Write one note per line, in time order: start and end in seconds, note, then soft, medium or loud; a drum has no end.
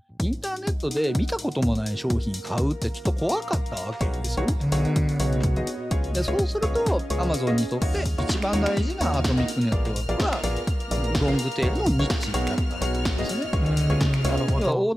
0.20 1.87 D#4 medium
0.20 kick loud
0.20 closed hi-hat medium
0.33 closed hi-hat soft
0.44 open hi-hat medium
0.54 1.87 F#5 medium
0.54 closed hi-hat soft
0.67 kick loud
0.67 closed hi-hat medium
0.80 closed hi-hat soft
0.86 4.77 A#4 medium
0.91 open hi-hat medium
1.04 closed hi-hat soft
1.15 kick loud
1.15 closed hi-hat medium
1.28 open hi-hat medium
1.39 open hi-hat medium
1.52 closed hi-hat soft
1.62 kick loud
1.62 closed hi-hat medium
1.75 closed hi-hat soft
1.86 open hi-hat medium
2.10 kick loud
2.10 closed hi-hat medium
2.23 closed hi-hat soft
2.31 4.71 F5 medium
2.31 open hi-hat loud
2.40 4.77 A#5 medium
2.47 closed hi-hat soft
2.58 kick loud
2.58 closed hi-hat medium
2.71 closed hi-hat soft
2.82 4.01 D6 medium
2.82 kick medium
2.82 open hi-hat loud
2.94 open hi-hat medium
3.05 kick loud
3.05 closed hi-hat medium
3.18 closed hi-hat soft
3.29 open hi-hat loud
3.42 closed hi-hat soft
3.53 kick loud
3.53 closed hi-hat medium
3.66 closed hi-hat soft
3.77 open hi-hat loud
4.01 4.35 B1 medium
4.01 4.17 B3 medium
4.01 6.68 B3 medium
4.01 4.17 D#4 medium
4.01 4.17 F#4 medium
4.01 4.17 G#4 medium
4.01 4.17 C#5 medium
4.01 kick loud
4.01 closed hi-hat medium
4.14 closed hi-hat soft
4.24 open hi-hat loud
4.37 4.44 B1 medium
4.37 4.46 B3 medium
4.37 4.46 D#4 medium
4.37 4.46 F#4 medium
4.37 4.46 G#4 medium
4.37 4.46 C#5 medium
4.37 closed hi-hat soft
4.42 5.91 F#4 medium
4.48 kick loud
4.48 closed hi-hat medium
4.61 closed hi-hat soft
4.72 4.86 B1 medium
4.72 4.88 B3 medium
4.72 4.88 D#4 medium
4.72 4.88 F#4 medium
4.72 4.88 G#4 medium
4.72 4.88 C#5 loud
4.72 6.68 C#5 medium
4.72 open hi-hat loud
4.85 8.49 D#5 medium
4.85 closed hi-hat soft
4.96 kick loud
4.96 closed hi-hat medium
5.09 open hi-hat medium
5.20 5.54 B1 medium
5.20 5.53 B3 medium
5.20 5.53 D#4 medium
5.20 5.53 F#4 medium
5.20 5.53 G#4 medium
5.20 5.53 C#5 medium
5.20 open hi-hat loud
5.33 closed hi-hat soft
5.43 kick loud
5.43 closed hi-hat medium
5.56 5.63 B1 loud
5.56 5.65 B3 medium
5.56 5.65 D#4 medium
5.56 5.65 F#4 medium
5.56 5.65 G#4 medium
5.56 5.65 D#5 medium
5.56 closed hi-hat soft
5.67 open hi-hat loud
5.91 6.25 C#2 medium
5.91 6.07 B3 medium
5.91 8.49 C#4 medium
5.91 6.07 C#4 medium
5.91 6.07 F4 medium
5.91 6.07 G#4 medium
5.91 6.07 C#5 medium
5.91 kick loud
5.91 closed hi-hat medium
6.04 closed hi-hat soft
6.15 open hi-hat loud
6.19 8.49 G#4 medium
6.28 6.35 C#2 medium
6.28 6.37 B3 medium
6.28 6.37 C#4 medium
6.28 6.37 F4 medium
6.28 6.37 G#4 medium
6.28 6.37 C#5 medium
6.28 closed hi-hat soft
6.37 7.82 F5 medium
6.37 kick loud
6.37 closed hi-hat medium
6.52 closed hi-hat soft
6.63 6.77 C#2 medium
6.63 6.79 B3 medium
6.63 6.79 C#4 medium
6.63 6.79 F4 medium
6.63 6.79 G#4 medium
6.63 6.79 C#5 loud
6.63 kick medium
6.63 open hi-hat loud
6.75 open hi-hat medium
6.86 kick loud
6.86 closed hi-hat medium
6.99 closed hi-hat soft
7.10 7.34 C#2 medium
7.10 7.44 B3 medium
7.10 7.44 C#4 medium
7.10 7.44 F4 medium
7.10 7.44 G#4 medium
7.10 7.44 C#5 medium
7.10 open hi-hat loud
7.23 closed hi-hat soft
7.34 closed hi-hat medium
7.47 7.56 B3 medium
7.47 7.56 C#4 medium
7.47 7.56 F4 medium
7.47 7.56 G#4 medium
7.47 7.56 D#5 medium
7.47 closed hi-hat soft
7.58 open hi-hat loud
7.71 closed hi-hat soft
7.82 8.16 D#2 medium
7.82 7.98 A#3 medium
7.82 9.48 D#4 loud
7.82 7.98 D#4 medium
7.82 7.98 F4 medium
7.82 7.98 F#4 medium
7.82 7.98 C#5 medium
7.82 14.73 F6 medium
7.82 kick loud
7.82 closed hi-hat medium
7.82 crash medium
7.95 closed hi-hat soft
8.05 kick medium
8.05 open hi-hat loud
8.18 8.25 D#2 medium
8.18 8.27 A#3 medium
8.18 8.27 D#4 medium
8.18 8.27 F4 medium
8.18 8.27 F#4 medium
8.18 8.27 C#5 medium
8.18 closed hi-hat soft
8.29 kick loud
8.29 snare loud
8.29 closed hi-hat medium
8.42 finger snap medium
8.42 closed hi-hat soft
8.48 12.39 A#4 medium
8.53 8.67 D#2 medium
8.53 8.69 A#3 medium
8.53 8.69 D#4 medium
8.53 8.69 F4 medium
8.53 8.69 F#4 medium
8.53 8.69 C#5 medium
8.53 open hi-hat loud
8.66 finger snap medium
8.66 closed hi-hat soft
8.77 kick loud
8.77 closed hi-hat medium
8.90 closed hi-hat soft
9.01 9.35 D#2 medium
9.01 9.34 A#3 medium
9.01 9.34 D#4 medium
9.01 9.34 F4 medium
9.01 9.34 F#4 medium
9.01 9.34 C#5 medium
9.01 open hi-hat medium
9.14 closed hi-hat soft
9.24 kick loud
9.24 snare loud
9.24 closed hi-hat medium
9.37 9.44 D#2 loud
9.37 9.46 A#3 medium
9.37 9.46 D#4 medium
9.37 9.46 F4 medium
9.37 9.46 F#4 medium
9.37 9.46 D#5 medium
9.37 closed hi-hat soft
9.48 open hi-hat loud
9.61 closed hi-hat soft
9.72 10.06 A#1 medium
9.72 9.88 B3 medium
9.72 9.88 F4 medium
9.72 9.88 G#4 medium
9.72 9.88 A#4 medium
9.72 9.88 D5 medium
9.72 kick loud
9.72 closed hi-hat medium
9.85 12.39 A#5 medium
9.85 closed hi-hat soft
9.92 12.39 F5 medium
9.96 open hi-hat loud
10.09 10.16 A#1 medium
10.09 10.18 B3 medium
10.09 10.18 F4 medium
10.09 10.18 G#4 medium
10.09 10.18 A#4 medium
10.09 10.18 D5 medium
10.09 closed hi-hat soft
10.20 kick loud
10.20 snare loud
10.20 closed hi-hat medium
10.33 finger snap medium
10.33 closed hi-hat soft
10.44 10.58 A#1 medium
10.44 10.60 B3 medium
10.44 10.60 F4 medium
10.44 10.60 G#4 medium
10.44 10.60 A#4 medium
10.44 10.60 D5 loud
10.44 11.63 D6 medium
10.44 open hi-hat loud
10.56 closed hi-hat soft
10.67 kick loud
10.67 closed hi-hat medium
10.80 closed hi-hat soft
10.91 11.25 A#1 medium
10.91 11.25 B3 medium
10.91 11.25 F4 medium
10.91 11.25 G#4 medium
10.91 11.25 A#4 medium
10.91 11.25 D5 medium
10.91 open hi-hat loud
11.04 closed hi-hat soft
11.15 kick loud
11.15 snare loud
11.15 closed hi-hat medium
11.28 11.35 A#1 medium
11.28 11.37 B3 medium
11.28 11.37 F4 medium
11.28 11.37 G#4 medium
11.28 11.37 A#4 medium
11.28 11.37 F5 medium
11.28 closed hi-hat soft
11.39 open hi-hat loud
11.52 closed hi-hat soft
11.63 11.97 B1 loud
11.63 11.79 B3 medium
11.63 14.30 B3 medium
11.63 11.79 D#4 medium
11.63 11.79 F#4 medium
11.63 11.79 G#4 medium
11.63 11.79 C#5 medium
11.63 kick loud
11.63 closed hi-hat medium
11.76 closed hi-hat soft
11.86 kick medium
11.86 open hi-hat loud
11.99 12.06 B1 medium
11.99 12.08 B3 medium
11.99 12.08 D#4 medium
11.99 12.08 F#4 medium
11.99 12.08 G#4 medium
11.99 12.08 C#5 medium
11.99 closed hi-hat soft
12.09 13.53 F#4 medium
12.09 kick loud
12.09 snare loud
12.09 closed hi-hat medium
12.18 14.30 C#5 medium
12.23 finger snap medium
12.23 closed hi-hat soft
12.34 12.48 B1 medium
12.34 12.50 B3 medium
12.34 12.50 D#4 medium
12.34 12.50 F#4 medium
12.34 12.50 G#4 medium
12.34 12.50 C#5 loud
12.34 open hi-hat loud
12.47 14.73 D#5 medium
12.47 finger snap medium
12.47 closed hi-hat soft
12.58 kick loud
12.58 closed hi-hat medium
12.71 closed hi-hat soft
12.82 13.16 B1 medium
12.82 13.15 B3 medium
12.82 13.15 D#4 medium
12.82 13.15 F#4 medium
12.82 13.15 G#4 medium
12.82 13.15 C#5 medium
12.82 open hi-hat loud
12.95 closed hi-hat soft
13.05 kick loud
13.05 snare loud
13.05 closed hi-hat medium
13.18 13.25 B1 medium
13.18 13.27 B3 medium
13.18 13.27 D#4 medium
13.18 13.27 F#4 medium
13.18 13.27 G#4 medium
13.18 13.27 D#5 medium
13.18 closed hi-hat soft
13.29 open hi-hat loud
13.42 closed hi-hat soft
13.53 13.87 C#2 medium
13.53 13.69 B3 medium
13.53 14.73 C#4 medium
13.53 13.69 C#4 medium
13.53 13.69 F4 medium
13.53 13.69 G#4 medium
13.53 13.69 C#5 medium
13.53 kick loud
13.53 closed hi-hat medium
13.65 14.73 G#4 loud
13.65 closed hi-hat soft
13.77 open hi-hat loud
13.90 13.96 C#2 loud
13.90 13.99 B3 medium
13.90 13.99 C#4 medium
13.90 13.99 F4 medium
13.90 13.99 G#4 medium
13.90 13.99 C#5 medium
13.90 closed hi-hat soft
14.01 kick loud
14.01 snare loud
14.01 closed hi-hat medium
14.14 finger snap medium
14.14 closed hi-hat soft
14.24 14.39 C#2 medium
14.24 14.41 B3 medium
14.24 14.41 C#4 medium
14.24 14.41 F4 medium
14.24 14.41 G#4 medium
14.24 14.41 C#5 loud
14.24 open hi-hat loud
14.38 14.73 F5 medium
14.38 closed hi-hat soft
14.48 kick loud
14.48 closed hi-hat medium
14.61 closed hi-hat soft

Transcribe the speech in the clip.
インターネットで見たこともない商品買うってちょっと怖かったわけですよね。うーん。で、そうすると、Amazon にとって一番大事なアトミックネットワークは、ロングテールのニッチだったわけですね。うーん、なるほ要は大ど。